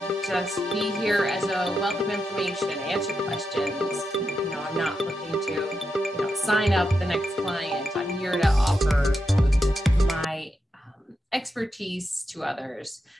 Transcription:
0.00 8.42 G4 medium
0.00 8.42 D5 medium
0.00 8.43 D5 medium
0.00 8.43 A#5 medium
0.10 0.15 G4 medium
0.24 claves medium
0.34 0.39 G4 medium
0.48 claves soft
0.57 0.73 A#1 medium
0.57 0.63 F4 medium
0.71 0.77 F1 medium
0.71 0.75 G4 medium
0.71 claves medium
0.81 0.89 G4 medium
0.81 claves medium
0.95 1.01 G1 medium
0.95 claves soft
1.05 1.14 G2 medium
1.19 1.44 G1 medium
1.19 1.25 G4 loud
1.29 claves medium
1.43 1.49 A#1 medium
1.43 1.48 G4 loud
1.53 claves soft
1.67 1.80 G2 loud
1.67 claves medium
1.76 1.84 G4 medium
1.90 1.96 A#1 medium
1.90 claves medium
2.00 2.09 G1 loud
2.00 2.08 G4 loud
2.14 claves soft
2.38 2.44 G1 medium
2.38 2.44 G4 loud
2.48 claves medium
2.62 2.75 G1 medium
2.62 2.67 G4 loud
2.72 claves soft
2.86 2.92 G1 medium
2.95 3.04 G2 medium
2.95 3.03 G4 loud
3.09 3.35 G1 medium
3.09 claves medium
3.19 3.27 G4 loud
3.33 3.39 A#1 medium
3.33 claves medium
3.57 3.70 G2 loud
3.57 3.63 G4 loud
3.67 claves medium
3.81 3.87 A#1 medium
3.81 3.86 G4 medium
3.91 3.99 G1 loud
3.91 claves soft
4.14 4.22 G4 loud
4.14 claves medium
4.28 4.35 G1 medium
4.28 claves medium
4.38 4.46 G4 loud
4.52 4.66 G1 medium
4.52 claves soft
4.76 4.82 G1 medium
4.76 4.82 G4 medium
4.86 4.95 G2 medium
4.86 claves medium
5.00 5.25 G1 medium
5.00 5.06 G4 medium
5.00 claves medium
5.10 claves soft
5.24 5.30 A#1 medium
5.34 5.42 G4 loud
5.48 5.61 G2 medium
5.48 claves medium
5.57 5.65 G4 loud
5.71 5.77 A#1 loud
5.71 claves soft
5.81 5.90 G1 loud
5.81 claves medium
5.95 6.01 G4 loud
6.05 claves medium
6.19 6.25 G1 medium
6.19 6.25 G4 loud
6.29 claves soft
6.43 6.56 G1 medium
6.53 6.61 G4 loud
6.67 6.73 G1 medium
6.67 mid tom medium
6.67 claves medium
6.76 6.85 G2 medium
6.76 6.84 G4 loud
6.91 7.16 G1 medium
6.91 mid tom medium
6.91 claves soft
7.14 7.20 A#1 medium
7.14 7.20 G4 loud
7.24 claves medium
7.38 7.51 G2 loud
7.38 7.44 G4 loud
7.48 claves medium
7.72 7.88 G1 medium
7.72 7.77 G5 medium
7.86 claves medium
7.95 8.01 F4 medium
8.10 claves soft
8.33 8.39 F4 medium
8.33 claves medium
8.43 10.24 G4 medium
8.43 8.51 G4 loud
8.43 10.24 D5 medium
8.43 kick loud
8.43 crash loud
8.43 claves medium
8.57 8.63 G1 loud
8.57 claves soft
8.67 8.76 G2 medium
8.67 open hi-hat medium
8.81 9.06 G1 medium
8.81 8.87 G4 loud
8.81 shaker medium
8.91 finger snap medium
8.91 kick loud
8.91 claves medium
9.05 9.11 A#1 medium
9.05 9.10 G4 loud
9.05 10.24 D5 medium
9.05 open hi-hat soft
9.05 shaker soft
9.14 open hi-hat medium
9.14 claves soft
9.29 9.42 G2 loud
9.29 claves medium
9.29 shaker medium
9.33 10.24 A#5 medium
9.38 9.46 G4 loud
9.38 kick loud
9.52 9.58 A#1 loud
9.52 claves medium
9.52 shaker soft
9.62 9.71 G1 loud
9.62 9.70 G4 loud
9.62 open hi-hat medium
9.76 open hi-hat soft
9.76 claves soft
9.76 shaker medium
9.86 finger snap medium
9.86 kick loud
10.00 10.06 G1 medium
10.00 10.05 G4 loud
10.00 shaker soft
10.10 finger snap medium
10.10 open hi-hat medium
10.10 claves medium

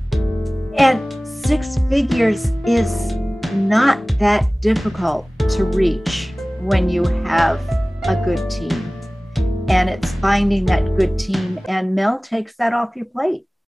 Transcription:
0.12 0.64 F1 medium
0.12 1.08 G3 medium
0.12 1.08 A3 medium
0.12 1.08 E4 medium
0.12 kick loud
0.12 closed hi-hat medium
0.45 shaker soft
0.67 muted upright bass stroke soft
0.78 1.41 A1 medium
0.78 1.40 D4 medium
0.78 snare medium
0.78 closed hi-hat medium
1.11 closed hi-hat medium
1.11 shaker soft
1.44 2.08 C2 medium
1.44 2.12 C4 medium
1.44 kick medium
1.44 closed hi-hat medium
1.77 kick medium
1.77 shaker soft
2.10 2.73 E1 medium
2.10 2.66 E4 medium
2.10 snare loud
2.10 closed hi-hat medium
2.44 kick medium
2.44 shaker soft
2.64 3.92 F4 loud
2.76 3.28 F1 medium
2.76 3.72 G3 medium
2.76 3.72 A3 soft
2.76 3.72 E4 medium
2.76 closed hi-hat medium
3.10 closed hi-hat soft
3.10 shaker soft
3.30 muted upright bass stroke soft
3.42 4.05 A1 medium
3.42 snare loud
3.42 closed hi-hat medium
3.75 4.05 G3 soft
3.75 4.05 A3 soft
3.75 4.06 E4 soft
3.75 closed hi-hat soft
3.75 shaker soft
4.09 4.72 C2 medium
4.09 kick medium
4.09 closed hi-hat medium
4.41 kick medium
4.41 shaker medium
4.74 5.37 E1 medium
4.74 snare loud
4.74 closed hi-hat medium
4.96 snare soft
5.08 shaker soft
5.40 5.91 F1 medium
5.40 6.68 G3 medium
5.40 6.68 A3 medium
5.40 6.69 E4 medium
5.40 6.02 A4 loud
5.40 kick loud
5.40 closed hi-hat medium
5.73 closed hi-hat soft
5.73 shaker medium
5.94 muted upright bass stroke soft
6.06 6.69 C2 medium
6.06 snare loud
6.06 closed hi-hat medium
6.38 6.70 C5 medium
6.38 shaker soft
6.71 7.35 D2 loud
6.71 8.00 F#3 soft
6.71 8.00 C4 soft
6.71 8.01 E4 medium
6.71 7.02 C5 medium
6.71 kick medium
6.71 closed hi-hat medium
7.03 7.33 C5 medium
7.03 kick medium
7.03 closed hi-hat medium
7.03 shaker medium
7.32 7.38 C#5 medium
7.32 7.68 D5 medium
7.38 8.01 F#1 medium
7.38 snare loud
7.38 closed hi-hat medium
7.68 8.04 E5 medium
7.68 kick medium
7.68 shaker soft
8.02 8.55 G1 medium
8.02 8.99 A3 medium
8.02 8.99 A#3 medium
8.02 9.00 F4 medium
8.02 8.34 F5 loud
8.02 closed hi-hat medium
8.35 9.31 D5 medium
8.35 closed hi-hat soft
8.35 shaker medium
8.58 muted upright bass stroke soft
8.70 9.33 A#1 medium
8.70 snare loud
8.70 closed hi-hat medium
9.02 shaker soft
9.36 9.99 F#1 medium
9.36 10.64 G#3 medium
9.36 10.64 A#3 medium
9.36 10.64 E4 medium
9.36 kick medium
9.36 closed hi-hat medium
9.68 kick medium
9.68 closed hi-hat medium
9.68 shaker medium
10.02 10.64 E1 medium
10.02 snare loud
10.02 closed hi-hat medium
10.23 snare soft
10.35 shaker soft
10.66 11.19 F1 medium
10.66 11.15 G3 medium
10.66 11.15 A3 medium
10.66 11.15 E4 medium
10.66 11.66 A4 medium
10.66 kick loud
10.66 closed hi-hat medium
11.00 closed hi-hat medium
11.00 shaker soft
11.22 muted upright bass stroke soft
11.34 11.66 A1 medium
11.34 snare loud
11.34 closed hi-hat medium

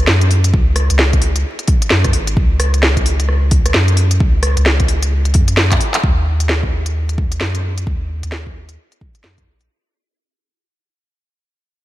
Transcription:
0.07 0.52 F#2 medium
0.07 snare loud
0.21 closed hi-hat soft
0.31 open hi-hat medium
0.44 closed hi-hat medium
0.54 0.89 C#2 loud
0.54 kick loud
0.76 cross-stick medium
0.76 open hi-hat medium
0.90 1.44 C#2 medium
0.90 closed hi-hat medium
0.99 snare loud
1.13 kick medium
1.13 closed hi-hat soft
1.22 open hi-hat medium
1.36 closed hi-hat medium
1.59 closed hi-hat soft
1.68 kick loud
1.68 open hi-hat medium
1.82 closed hi-hat medium
1.90 2.16 F#2 medium
1.90 snare loud
2.04 kick medium
2.04 cross-stick medium
2.04 closed hi-hat soft
2.13 2.36 G#1 loud
2.13 open hi-hat medium
2.27 closed hi-hat medium
2.37 3.73 C#2 loud
2.37 kick loud
2.60 cross-stick medium
2.60 open hi-hat medium
2.74 closed hi-hat medium
2.83 snare loud
2.97 kick medium
2.97 closed hi-hat soft
3.06 open hi-hat medium
3.20 closed hi-hat medium
3.29 cross-stick soft
3.51 kick loud
3.51 open hi-hat medium
3.66 cross-stick medium
3.66 closed hi-hat medium
3.74 4.19 F#2 medium
3.74 snare loud
3.88 closed hi-hat soft
3.97 open hi-hat medium
4.11 closed hi-hat medium
4.20 4.55 C#2 loud
4.20 kick loud
4.43 cross-stick medium
4.43 open hi-hat medium
4.57 5.36 C#2 medium
4.57 closed hi-hat medium
4.66 snare loud
4.80 kick medium
4.80 closed hi-hat soft
4.88 open hi-hat medium
5.03 closed hi-hat medium
5.25 closed hi-hat soft
5.34 5.79 F#2 medium
5.34 kick loud
5.34 open hi-hat medium
5.48 closed hi-hat medium
5.57 snare loud
5.72 kick medium
5.72 clap medium
5.72 closed hi-hat soft
5.81 open hi-hat medium
5.94 clap loud
5.94 closed hi-hat medium
6.04 7.40 D#2 loud
6.04 kick loud
6.40 closed hi-hat medium
6.49 snare loud
6.63 kick medium
6.86 closed hi-hat medium
7.09 closed hi-hat soft
7.18 kick medium
7.32 closed hi-hat medium
7.41 7.85 F#2 medium
7.41 snare medium
7.55 closed hi-hat soft
7.78 closed hi-hat medium
7.87 8.22 D#2 loud
7.87 kick loud
8.23 8.77 D#2 medium
8.23 closed hi-hat medium
8.32 snare loud
8.47 kick medium
8.69 closed hi-hat medium
8.92 closed hi-hat soft
9.01 kick loud
9.15 closed hi-hat medium
9.24 9.48 F#2 medium
9.24 snare loud
9.38 kick medium
9.38 closed hi-hat soft
9.46 9.68 A#1 medium
9.61 closed hi-hat medium

